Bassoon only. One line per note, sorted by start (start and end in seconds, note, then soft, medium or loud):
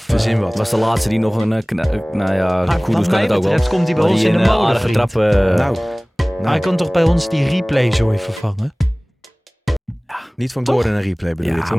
0.10 0.71 A#2 loud
0.76 0.95 A#2 medium
0.97 1.37 F2 medium
1.84 2.24 D#2 medium
2.28 2.48 F2 medium
2.71 3.11 F2 medium
3.15 3.35 F#2 medium
3.58 4.20 B2 loud
4.24 4.44 C#3 medium
4.45 4.86 B2 medium
5.33 5.73 A#2 loud
5.76 5.97 A#2 loud
6.20 7.02 F#2 loud
7.07 7.68 A2 medium
7.72 7.92 G#2 medium
7.94 8.34 F#2 medium
9.68 9.77 E2 medium